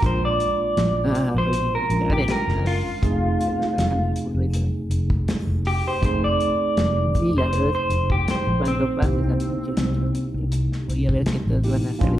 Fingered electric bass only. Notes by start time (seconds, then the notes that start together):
0.03 A#1
0.77 A#1
1.34 A#1
1.90 A#1
2.47 F#1
3.03 F1
3.78 F1
4.34 F1
4.90 F1
5.47 F1
6.02 F1
6.77 F1
7.35 F1
7.90 F1
8.47 A#1
9.03 C2
9.77 C2
10.34 C2
10.89 C2
11.46 A1
12.02 A#1